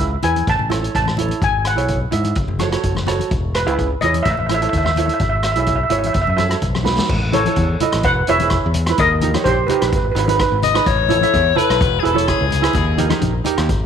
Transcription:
Already playing: C#2 B4 E5
0.00 kick
0.22 E2 E4 G#4 B4 G#5, closed hi-hat, low conga
0.36 closed hi-hat, high conga
0.47 A1 A5, kick, closed hi-hat
0.59 A1, low conga
0.69 E4 A4 C#5, cross-stick, closed hi-hat, high conga
0.81 E4 A4 C#5, closed hi-hat
0.95 A1 A5, kick, closed hi-hat
1.06 cross-stick, high conga
1.17 E4 A4 C#5, closed hi-hat, low conga
1.29 closed hi-hat, high conga
1.42 G#1 G#5, kick, closed hi-hat
1.65 F#5, cross-stick, closed hi-hat
1.76 B1 E4 G#4 C#5, closed hi-hat
1.88 kick, closed hi-hat
2.11 G#2 E4 G#4 E5, closed hi-hat, low conga
2.24 closed hi-hat, high conga
2.35 F#1, kick, closed hi-hat
2.48 F#1, low conga
2.59 F#4 A4 C#5, cross-stick, closed hi-hat, high conga
2.72 F#4 A4 C#5, cross-stick, closed hi-hat
2.83 F#1, kick, closed hi-hat
2.95 cross-stick, high conga
3.07 F#4 A4 C#5, cross-stick, closed hi-hat, low conga
3.19 closed hi-hat, high conga
3.31 E1, kick, closed hi-hat
3.55 B4, cross-stick, closed hi-hat
3.66 C#2 E4 G#4 B4, closed hi-hat
3.79 kick, closed hi-hat
4.01 E2 E4 G#4 C#5 D#5, closed hi-hat, low conga
4.14 closed hi-hat, high conga
4.23 A1 E5, kick, closed hi-hat
4.37 A1 E5, low conga
4.46 E4 E5, cross-stick, closed hi-hat, high conga
4.51 A4 C#5 E5
4.61 E4 A4 C#5 E5, closed hi-hat
4.69 E5
4.73 D#2, kick, closed hi-hat
4.78 E5
4.84 E5, cross-stick, high conga
4.91 E5
4.96 E4 A4 C#5 E5, closed hi-hat, low conga
5.06 E5, closed hi-hat, high conga
5.14 E5
5.19 G#1 E5, kick, closed hi-hat
5.29 E5
5.36 E5
5.43 E5, cross-stick, closed hi-hat
5.52 E4 E5, closed hi-hat
5.57 B1 G#4 C#5 E5
5.66 E5, kick, closed hi-hat
5.76 E5
5.83 E5
5.89 G#1 E4 G#4 C#5 E5, closed hi-hat, low conga
5.99 E5
6.03 E5, closed hi-hat, high conga
6.13 F#1 E5, kick, closed hi-hat
6.22 E5
6.27 F#2 E5, low conga
6.36 F#4 A4 C#5 E5, cross-stick, closed hi-hat, high conga
6.48 F#4 A4 C#5, cross-stick, closed hi-hat
6.62 B1, kick, closed hi-hat
6.75 cross-stick, high conga
6.83 D#4 F#4 B4, snare, low conga
6.98 snare, high conga
7.09 A1, kick, crash
7.32 E4 A4 C#5, closed hi-hat, high conga, low conga
7.46 E4 A4 C#5, closed hi-hat, high conga
7.56 E2, kick, closed hi-hat
7.80 E4 A4 D#5, closed hi-hat, low conga
7.92 A1, cross-stick, closed hi-hat
8.03 E1 B4 F#5, kick, closed hi-hat
8.27 E1 E4 G#4 B4 C#5 E5, closed hi-hat
8.39 E4 G#4 B4, closed hi-hat, high conga
8.50 kick, cross-stick, closed hi-hat
8.66 E2
8.74 closed hi-hat, low conga
8.86 E4 G#4, cross-stick, closed hi-hat
8.91 B4
8.98 D#2 A#4 D#5, kick, closed hi-hat
9.21 D#4 G4 A#4, closed hi-hat, high conga, low conga
9.34 D#4 G4 C#5, cross-stick, closed hi-hat, high conga
9.44 A#1 G4 C5, kick, closed hi-hat
9.67 D#4 G4 B4, closed hi-hat, low conga
9.71 A#4 B4
9.81 A#1 B4, cross-stick, closed hi-hat
9.88 B4
9.92 G#1 B4, kick, closed hi-hat
10.05 B4
10.12 G#1 D#4 B4
10.16 G#4 B4, closed hi-hat
10.27 D#4 G#4 B4, closed hi-hat, high conga
10.35 B4
10.39 B4, kick, cross-stick, closed hi-hat
10.52 G#1
10.63 D#5, closed hi-hat, low conga
10.74 D#4 G#4 B4, cross-stick, closed hi-hat
10.86 A1 C#5, kick, closed hi-hat
11.09 E4 A4 C#5, closed hi-hat, high conga, low conga
11.21 E4 A4 E5, closed hi-hat, high conga
11.34 E2, kick, closed hi-hat
11.55 E4 A4 B4, closed hi-hat, low conga
11.70 B1, cross-stick, closed hi-hat
11.81 E1, kick, closed hi-hat
11.99 E4 G#4
12.04 E1 A4 B4, closed hi-hat
12.14 E4 G#4 C#5, high conga
12.18 closed hi-hat
12.28 G#4, kick, cross-stick, closed hi-hat
12.41 C#2
12.51 closed hi-hat, low conga
12.62 E4 G#4 B4, cross-stick, closed hi-hat
12.73 D#2, kick, closed hi-hat, low conga
12.98 D#4 G4 A#4, closed hi-hat, high conga, low conga
13.09 D#4 G4 A#4, cross-stick, closed hi-hat, high conga
13.21 A#1, kick, closed hi-hat, high conga
13.44 D#4 G4 A#4, closed hi-hat, low conga
13.58 D#2, cross-stick, closed hi-hat
13.69 G#1, kick, closed hi-hat

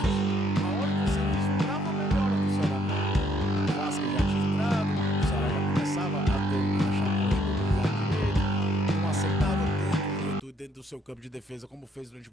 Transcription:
0.04 G2 D3 G3, kick, crash
0.30 ride
0.56 snare, ride
0.80 G2 D3 G3, ride
1.07 D2, kick, ride
1.33 G2, ride
1.59 G2 D3 G3, snare, ride
1.85 snare, ride
2.11 G2 D3 G3, kick, ride
2.37 ride
2.63 snare, ride
2.89 G2 D3 G3, ride
3.15 D2, kick, ride
3.41 G2, ride
3.56 snare
3.66 G2 D3 G3, snare, ride
3.93 ride
4.18 G2 D3 G3, kick, ride
4.44 ride
4.71 snare, ride
4.96 G2 D3 G3, ride
5.23 D2, kick, ride
5.49 G2, ride
5.75 G2 D3 G3, snare, ride
6.01 ride
6.27 G2 D3 G3, kick, ride
6.53 ride
6.79 snare, ride
7.05 G2 D3 G3, ride
7.31 D2, kick, ride
7.57 G2, ride
7.71 kick
7.83 G2 A2 D3 G3, snare, ride
8.11 G2, snare
8.22 floor tom
8.35 G2 D3 G3, kick, ride
8.62 ride
8.88 snare, ride
9.13 G2 D3 G3, ride
9.28 snare
9.40 D2, kick, ride
9.66 G2, ride
9.91 G2 D3 G3, snare, ride
10.19 snare, ride

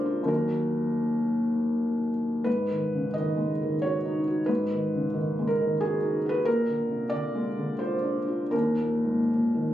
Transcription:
Already playing: A#2 C3 D3 G#3 D4 F4 A#4 C5 D5
0.06 F4
0.23 D#2 D#3 F#3
0.27 F#4 A#4
2.44 G#2 B4
2.70 D#3
2.94 C#3
3.14 D#3 D#5
3.37 G#3
3.62 D#3
3.82 F#4 C#5
4.05 D#4
4.28 F#4
4.46 G#2 B4
4.71 D#3
4.94 C#3
5.14 D#3
5.39 G#3
5.47 A#4
5.61 D#3
5.81 F#4 G#4
6.03 D#4
6.26 F#4 B4
6.45 A#2 A#4
6.67 D3
6.89 C3
7.10 D3 D5
7.35 G#3
7.57 D3
7.79 F4 C5
8.04 D4
8.28 F4
8.51 D#2 A#4
8.78 A#2
9.05 G#2
9.31 A#2
9.54 D#3

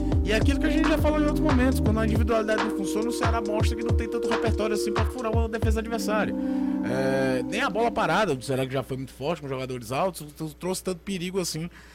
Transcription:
Already playing: G1 C4 D4 D#4 G4 D5
0.12 kick
0.34 closed hi-hat
0.41 kick, closed hi-hat
0.77 closed hi-hat
0.85 clap, closed hi-hat
0.99 kick
1.06 G1
1.28 closed hi-hat
1.50 kick, clap, closed hi-hat
1.64 D#2
1.72 closed hi-hat
1.86 kick
1.93 D2
2.08 closed hi-hat
2.15 F4 A#4, kick, closed hi-hat
2.51 closed hi-hat
2.58 clap, closed hi-hat
3.02 closed hi-hat
3.24 kick, clap, closed hi-hat
3.45 closed hi-hat
3.60 kick
3.81 closed hi-hat
3.89 kick, closed hi-hat
4.24 closed hi-hat
4.32 clap, closed hi-hat
4.47 kick
4.54 closed hi-hat
4.75 closed hi-hat
4.97 kick, clap, closed hi-hat
5.19 closed hi-hat
5.34 kick
5.55 closed hi-hat
5.62 G3 C4 D4 D#4 C5, kick, floor tom

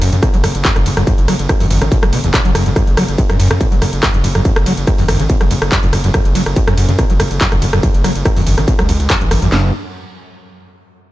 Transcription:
0.01 F#1 F#2, open hi-hat, ride
0.13 F#2 C#3, closed hi-hat
0.23 B2, kick, cross-stick, closed hi-hat, ride
0.34 F#1 F#3, closed hi-hat
0.44 F#1 F#2, cross-stick, open hi-hat, ride
0.55 F#1, closed hi-hat
0.65 F#2, kick, clap, closed hi-hat, ride
0.76 F#1 F#2, cross-stick, closed hi-hat
0.86 F#1 F#2, open hi-hat, ride
0.97 F#1 F#2, cross-stick, closed hi-hat
1.07 F#2, kick, closed hi-hat, ride
1.18 F#1, closed hi-hat
1.28 F#1 F#3, cross-stick, open hi-hat, ride
1.39 F#1, closed hi-hat
1.49 F#2, kick, cross-stick, closed hi-hat, ride
1.60 G#1 F#2, open hi-hat
1.70 F#1 G#1, open hi-hat, ride
1.82 G#1 C#3, cross-stick, closed hi-hat
1.92 B2, kick, closed hi-hat, ride
2.03 F#1 F#3, cross-stick, closed hi-hat
2.13 F#1 B2, open hi-hat, ride
2.24 F#1 E2, closed hi-hat
2.34 B2, kick, cross-stick, clap, closed hi-hat, ride
2.45 F#1 F#3, closed hi-hat
2.55 F#1 F#2, cross-stick, open hi-hat, ride
2.66 F#1 F#2, closed hi-hat
2.76 F#2, kick, cross-stick, closed hi-hat, ride
2.87 F#1, closed hi-hat
2.97 F#1 F#3, cross-stick, open hi-hat, ride
3.08 F#1, closed hi-hat
3.18 F#2, kick, closed hi-hat, ride
3.29 F#2, cross-stick, closed hi-hat
3.39 F#1 F#2, open hi-hat, ride
3.51 F#2 C#3, cross-stick, closed hi-hat
3.61 B2, kick, closed hi-hat, ride
3.72 F#1 F#3, closed hi-hat
3.82 F#1 F#2, cross-stick, open hi-hat, ride
3.93 F#1, closed hi-hat
4.03 F#2, kick, cross-stick, clap, closed hi-hat, ride
4.14 F#1 F#2, closed hi-hat
4.24 F#1 F#2, open hi-hat, ride
4.35 F#1 F#2, cross-stick, closed hi-hat
4.45 F#2, kick, closed hi-hat, ride
4.56 F#1, cross-stick, closed hi-hat
4.66 F#1 F#3, open hi-hat, ride
4.77 F#1, closed hi-hat
4.87 F#2, kick, cross-stick, closed hi-hat, ride
4.98 G#1 F#2, open hi-hat
5.08 F#1 G#1, cross-stick, open hi-hat, ride
5.20 G#1 C#3, closed hi-hat
5.30 B2, kick, closed hi-hat, ride
5.41 F#1 F#3, cross-stick, closed hi-hat
5.51 F#1 F#2, open hi-hat, ride
5.62 F#1, cross-stick, closed hi-hat
5.72 F#2, kick, clap, closed hi-hat, ride
5.83 F#1 F#2, closed hi-hat
5.93 F#1 F#2, cross-stick, open hi-hat, ride
6.04 F#1 F#2, closed hi-hat
6.14 F#2, kick, cross-stick, closed hi-hat, ride
6.25 F#1, closed hi-hat
6.35 F#1 F#3, open hi-hat, ride
6.46 F#1, cross-stick, closed hi-hat
6.56 F#2, kick, closed hi-hat, ride
6.67 F#2, cross-stick, closed hi-hat
6.78 F#1 F#2, open hi-hat, ride
6.89 F#2 C#3, closed hi-hat
6.99 B2, kick, cross-stick, closed hi-hat, ride
7.10 F#1 F#3, closed hi-hat
7.20 F#1 F#2, cross-stick, open hi-hat, ride
7.31 F#1, closed hi-hat
7.41 F#2, kick, clap, closed hi-hat, ride
7.52 F#1 F#2, cross-stick, closed hi-hat
7.62 F#1 F#2, open hi-hat, ride
7.73 F#1 F#2, cross-stick, closed hi-hat
7.83 F#2, kick, closed hi-hat, ride
7.94 F#1, closed hi-hat
8.04 F#1 F#3, cross-stick, open hi-hat, ride
8.15 F#1, closed hi-hat
8.25 F#2, kick, cross-stick, closed hi-hat, ride
8.36 G#1 F#2, open hi-hat
8.47 F#1 G#1, open hi-hat, ride
8.58 G#1 C#3, cross-stick, closed hi-hat
8.68 B2, kick, closed hi-hat, ride
8.79 C#2 F#3, cross-stick, closed hi-hat
8.89 C#2 F#2, open hi-hat, ride
9.00 C#2, closed hi-hat
9.10 F#2, kick, cross-stick, clap, closed hi-hat, ride
9.21 A1 F#2, closed hi-hat
9.31 A1 F#2, cross-stick, open hi-hat, ride
9.42 A1 F#2, closed hi-hat
9.52 F#1 F#2, snare, clap

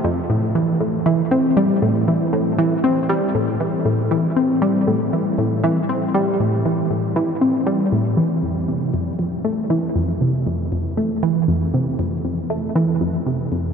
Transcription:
0.04 F2
0.30 A2
0.55 E3
0.81 A2
1.06 E3
1.31 C4
1.57 G3
1.82 A2
2.08 E3
2.33 A2
2.58 E3
2.84 C4
3.09 G3
3.35 A2
3.60 E3
3.85 A2
4.11 E3
4.36 C4
4.62 G3
4.87 A2
5.13 E3
5.38 A2
5.64 E3
5.89 C4
6.14 G3
6.40 A2
6.65 E3
6.91 A2
7.16 E3
7.41 C4
7.67 G3
7.92 A2
8.17 E3
8.43 F2
8.68 C3
8.94 F2
9.19 F2
9.45 A3
9.70 E3
9.95 F2
10.21 C3
10.46 F2
10.72 F2
10.97 A3
11.23 E3
11.48 F2
11.74 C3
11.99 F2
12.25 F2
12.50 A3
12.76 E3
13.01 F2
13.26 C3
13.52 F2

